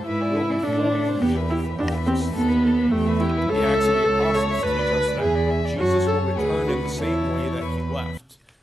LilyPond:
<<
  \new Staff \with { instrumentName = "Violin" } { \time 2/4 \key e \phrygian \tempo 4 = 104 e''16 gis''16 e''16 gis''16 e''16 a''16 e''16 a''16 | g''16 e''16 g''16 e''16 g''16 e''16 g''16 e''16 | a''16 b''16 a''16 b''16 g''16 e''16 g''16 e''16 | \key a \major a''16 cis'''16 a''16 cis'''16 a''16 cis'''16 a''16 cis'''16 |
a''16 b''16 a''16 b''16 gis''16 b''16 gis''16 b''16 | a''4 fis''4 | a''4 cis'''8 b''8 | }
  \new Staff \with { instrumentName = "Violin" } { \time 2/4 \key e \phrygian b'16 d''16 b'16 d''16 a'16 c''16 a'16 c''16 | g'16 b'16 g'16 b'16 g'16 b'16 g'16 b'16 | a'16 b'16 a'16 b'16 g'16 b'16 g'16 b'16 | \key a \major cis''16 e''16 cis''16 e''16 cis''16 e''16 cis''16 e''16 |
b'16 d''16 b'16 d''16 e''16 d''16 e''16 d''16 | cis''4 b'4 | cis''4 b'8. r16 | }
  \new Staff \with { instrumentName = "Viola" } { \time 2/4 \key e \phrygian e'4 d'4 | b8 e'8 d'8 c'8 | b4 a8 e'8 | \key a \major a'4. cis''8 |
b'4 gis'8 r8 | fis'8 a'8 gis'8 fis'8 | e'4 r4 | }
  \new Staff \with { instrumentName = "Cello" } { \clef bass \time 2/4 \key e \phrygian gis,4 a,4 | e,4 e,4 | dis,4 e,4 | \key a \major cis,4 cis,4 |
d,4 e,4 | fis,4 d,4 | e,4 e,8 r8 | }
>>